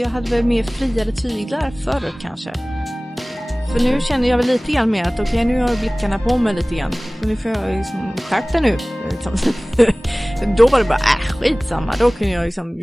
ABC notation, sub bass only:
X:1
M:4/4
L:1/16
Q:"Swing 16ths" 1/4=96
K:Cdor
V:1 name="Sub bass" clef=bass
F,,,6- F,,, G,,, z2 F,,,2 z4 | C,,2 z4 B,,,2 z2 C,,2 z4 | F,,,6- F,,, G,,, z2 F,,,2 z2 F,,, z | C,,2 z4 B,,,2 z2 C,,2 z4 |
F,,,6- F,,, G,,, F,,,2 F,,,2 G,,, z A,,, B,,, |]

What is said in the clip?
jag hade väl mer friare tyglar förr kanske. För nu känner jag väl lite grann mer att okej, okay, nu har jag blickarna på mig lite grann. Så nu får jag liksom skärp dig nu. Liksom. då var det bara, äh, skitsamma. Då kunde jag liksom